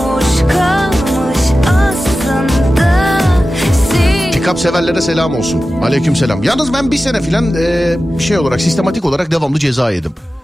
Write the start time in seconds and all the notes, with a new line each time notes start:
Already playing: A1 E2 E3 A3 D4 E4
5.96 A1 E2 A2
6.29 G3
7.08 D3
8.55 C4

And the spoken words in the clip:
kalmış Pikap severlere selam olsun. Aleyküm selam. Yalnız ben bir sene filan e, şey olarak sistematik olarak devamlı ceza yedim.